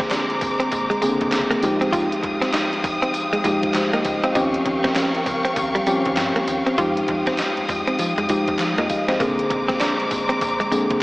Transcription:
Already playing: D3 G#3 A#3 C4 G#4 C5 A#5 D6
0.00 kick, snare
0.11 D4, snare, clap, closed hi-hat, tambourine
0.30 G#1, closed hi-hat
0.41 G#1, muted clean electric guitar stroke, kick, open hi-hat, tambourine
0.60 C4, closed hi-hat
0.72 A#1, muted clean electric guitar stroke, kick, closed hi-hat, tambourine
0.90 G#3, closed hi-hat
1.02 C#3 G#3 A#3 C4 G#4, closed hi-hat, tambourine
1.08 D3
1.21 A#1, kick, closed hi-hat
1.32 C2, snare, clap, closed hi-hat, tambourine
1.51 A#3, closed hi-hat
1.62 F1 F3 G#3 D#4 G4 F5 G5 D#6, muted clean electric guitar stroke, closed hi-hat, tambourine
1.81 C4, closed hi-hat
1.93 F1 F4, kick, closed hi-hat, tambourine
2.12 closed hi-hat
2.23 F1, muted clean electric guitar stroke, kick, closed hi-hat
2.42 C4, snare, closed hi-hat
2.54 D#4, snare, clap, closed hi-hat, tambourine
2.73 F1, closed hi-hat
2.84 F1, muted clean electric guitar stroke, kick, open hi-hat, tambourine
3.02 C4, closed hi-hat
3.14 muted clean electric guitar stroke, closed hi-hat, tambourine
3.33 A#1 G#3, closed hi-hat
3.44 A#1 F3 G#3 D#4 G4, kick, closed hi-hat, tambourine
3.63 kick, closed hi-hat
3.74 G#1 C5, snare, clap, closed hi-hat, tambourine
3.93 A#3 D#5, closed hi-hat
4.05 C#2, muted clean electric guitar stroke, kick, closed hi-hat, tambourine
4.23 C4 C5, closed hi-hat
4.35 D#2 F3 C4 C#4 D#4 G4 A#4 C#6, kick, closed hi-hat, tambourine
4.54 closed hi-hat
4.66 D#2, muted clean electric guitar stroke, kick, closed hi-hat
4.84 C4, kick, snare, closed hi-hat
4.95 C#4, snare, clap, closed hi-hat, tambourine
5.15 C#2, closed hi-hat
5.26 C#2, muted clean electric guitar stroke, kick, open hi-hat, tambourine
5.45 C4, closed hi-hat
5.56 D#2, muted clean electric guitar stroke, kick, closed hi-hat, tambourine
5.75 G3, closed hi-hat
5.86 F3 G3 C4 C#4 G4, closed hi-hat, tambourine
6.06 D#2, kick, closed hi-hat
6.17 G2, snare, clap, closed hi-hat, tambourine
6.36 A#3, closed hi-hat
6.48 D#2, muted clean electric guitar stroke, closed hi-hat, tambourine
6.67 C4, closed hi-hat
6.78 F2 F3 G#3 D#4 F4 G4 D#6, kick, closed hi-hat, tambourine
6.97 closed hi-hat
7.08 F2, muted clean electric guitar stroke, kick, closed hi-hat
7.27 C4, kick, snare, closed hi-hat
7.39 D#4, snare, clap, closed hi-hat, tambourine
7.57 F2, closed hi-hat
7.69 F2, muted clean electric guitar stroke, kick, open hi-hat, tambourine
7.87 C4, closed hi-hat
7.99 F3, muted clean electric guitar stroke, closed hi-hat, tambourine
8.18 F2 G#3, closed hi-hat
8.29 F3 G#3 D#4 G4, kick, closed hi-hat, tambourine
8.48 F2, kick, closed hi-hat
8.59 F3, snare, clap, closed hi-hat, tambourine
8.78 F2 A#3 D#5, closed hi-hat
8.90 F5, muted clean electric guitar stroke, kick, open hi-hat, tambourine
9.08 G#1 C4 C5, snare, closed hi-hat
9.20 A#1 C3 A#3 C4 G#4 C5 A#5 D6, kick, closed hi-hat, tambourine
9.27 D3
9.39 closed hi-hat
9.50 A#1, muted clean electric guitar stroke, kick, closed hi-hat
9.68 C4, kick, snare, closed hi-hat
9.80 D4, snare, clap, closed hi-hat, tambourine
10.00 G#1, closed hi-hat
10.11 G#1, muted clean electric guitar stroke, kick, open hi-hat, tambourine
10.29 C4, closed hi-hat
10.41 A#1, muted clean electric guitar stroke, kick, closed hi-hat, tambourine
10.60 G#3, closed hi-hat
10.71 D3 G#3 A#3 C4 G#4, closed hi-hat, tambourine
10.90 A#1, kick, closed hi-hat

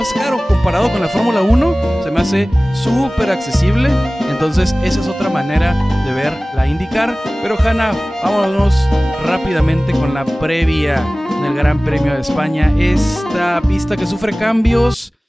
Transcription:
Already playing: C5 B5
0.14 F3 A3 C4 F4 A5, snare, ride
0.38 D5
0.49 A#1 D5 A#5, kick, ride
0.81 F3 A#3 D4 F4 F5, ride
1.03 F5
1.15 F3 A#3 D4 F4 A#5, snare, ride
1.37 D#5
1.50 D#2 C#5 F5, kick, ride
1.82 F#3 A#3 D#4 F4, ride
2.16 G2 G3 B3 D4 F4 B4, snare, ride
2.51 C2 A#4, kick, ride
2.55 G5
2.85 A#3 C4 D#4 G4, snare, ride
3.05 D#5
3.19 A#3 C4 D#4 G4 F5, snare, ride
3.53 C2 D#5, kick, ride
3.72 ride
3.87 A#3 C4 D#4 G4 D#5, snare, ride
4.05 F5
4.19 A#3 C4 D#4 G4 D#5, snare, ride
4.40 G5
4.54 G1 C5 G5, kick, ride
4.88 G3 C4 D4 G4, snare, ride
5.08 F5
5.22 G3 C4 D4 G4, snare, ride
5.28 G5
5.54 G1 B4, kick, ride
5.59 G5
5.73 ride
5.80 B5
5.89 G3 B3 D4 G4 G5, snare, ride
6.23 G3 B3 D4 G4 F5, snare, ride
6.41 G5
6.57 D#2 A#4 G5, kick, ride
6.91 A#3 D4 D#4 G4, snare, ride
7.10 D#5
7.24 A#3 D4 D#4 G4 F5, snare, ride
7.59 D#2 D#5, kick, ride
7.77 ride
7.92 A#3 D4 D#4 G4 D#5, snare, ride
8.13 F5
8.25 A#3 D4 D#4 G4 C5 D#5, snare, ride
8.43 G5
8.56 C2 A#4 G5, kick, ride
8.91 A#3 C4 D#4 G4, snare, ride
9.13 D#5
9.24 A#3 C4 D#4 G4, snare, ride
9.29 F5
9.45 G5
9.59 C2 C5, kick, ride
9.77 ride
9.91 A#3 C4 D#4 G4, snare, ride
10.26 A#3 C4 D#4 G4, snare, ride
10.61 D#2 G4, kick, ride
10.96 G3 A#3 D#4 F4, snare, ride
11.16 D#4
11.26 G3 A#3 F4
11.30 D#4, snare, ride
11.46 D4
11.58 D#4
11.63 B1, kick, ride
11.80 D#4
11.91 F#3 C#4
11.96 B3 C#4 F#4, snare, ride
12.25 F#3 B3 C#4, snare, ride
12.29 F#4
12.35 B3
12.40 C#4
12.58 D4
12.62 G#1, kick, ride
12.94 G#3 A#3 B3 D#4, snare, ride
13.16 G4
13.26 G#3 F4
13.30 A#3 B3 D#4, snare, ride
13.54 D#4
13.63 A#1 D4, kick, ride
13.97 F3 A#3 D4 F4, snare, ride
14.31 F3 A#3 D4 F4, snare, ride
14.65 C2, kick, ride
14.69 G4

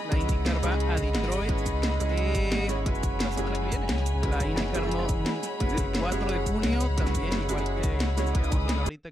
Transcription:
Already playing: G#3 C#4 D#4 E4 G#4 B4 D#5 B5
0.11 C#2 G#3 C#4 D#4 E4 B4 F#5, kick, closed hi-hat
0.21 shaker
0.29 C#2, kick, closed hi-hat, shaker
0.46 snare, closed hi-hat
0.62 C#2 G#3 C#4 D#4 E4 G#4, closed hi-hat, shaker
0.72 snare
0.80 closed hi-hat
0.97 kick, closed hi-hat, shaker
1.15 G#1, snare, closed hi-hat
1.24 snare
1.32 closed hi-hat, shaker
1.41 G#1
1.48 G#3 C#4 D#4 E4 B4, kick, closed hi-hat
1.58 shaker
1.66 C#2, kick, closed hi-hat, shaker
1.83 snare, closed hi-hat
1.99 C#2 G#3 C#4 D#4 E4 G#4, closed hi-hat, shaker
2.09 snare
2.17 closed hi-hat
2.35 G#1, kick, closed hi-hat, shaker
2.52 snare, closed hi-hat
2.68 G#3 C#4 D#4 E4 C#5, snare, closed hi-hat, shaker
2.85 F#1 G#3 C#4 E4 F#4 B4 C#5 G#5 B5, kick, closed hi-hat
2.95 shaker
3.03 F#1, kick, closed hi-hat, shaker
3.20 snare, closed hi-hat
3.36 F#1 G#3 C#4 E4 F#4 G#4, closed hi-hat, shaker
3.47 snare
3.55 closed hi-hat
3.72 kick, closed hi-hat, shaker
3.89 C#2, snare, closed hi-hat
3.98 snare
4.06 closed hi-hat, shaker
4.15 C#2
4.22 G#3 C#4 E4 F#4 B4, kick, closed hi-hat
4.32 shaker
4.40 F#1, kick, closed hi-hat, shaker
4.57 snare, closed hi-hat
4.73 F#1 G#3 C#4 E4 F#4 G#4, closed hi-hat, shaker
4.83 snare
4.91 closed hi-hat
5.09 kick, closed hi-hat, shaker
5.26 snare, closed hi-hat
5.43 snare, closed hi-hat, shaker
5.59 F#1 G#3 C#4 E4 F#4 B4 F#5, kick, closed hi-hat
5.69 shaker
5.78 F#1, kick, closed hi-hat, shaker
5.95 snare, closed hi-hat
6.11 F#1 G#3 C#4 E4 F#4 G#4, closed hi-hat, shaker
6.21 snare
6.29 closed hi-hat
6.46 kick, closed hi-hat, shaker
6.63 C#2, snare, closed hi-hat
6.72 snare
6.80 closed hi-hat, shaker
6.89 C#2
6.97 G#3 C#4 E4 F#4 B4, kick, closed hi-hat
7.06 snare, shaker
7.15 F#1, kick, closed hi-hat, shaker
7.32 snare, closed hi-hat
7.48 F#1 G#3 C#4 E4 F#4 G#4, closed hi-hat, shaker
7.58 snare, shaker
7.66 closed hi-hat
7.83 C#2, kick, closed hi-hat, shaker
8.00 snare, closed hi-hat
8.17 G#3 C#4 E4 F#4 C#5, snare, closed hi-hat, shaker
8.26 shaker
8.33 C#2 G#3 C#4 D#4 E4 B4 G#5 B5 D#6, kick, closed hi-hat
8.44 shaker
8.52 C#2, kick, closed hi-hat, shaker
8.69 snare, closed hi-hat
8.85 C#2 G#3 C#4 D#4, closed hi-hat, shaker

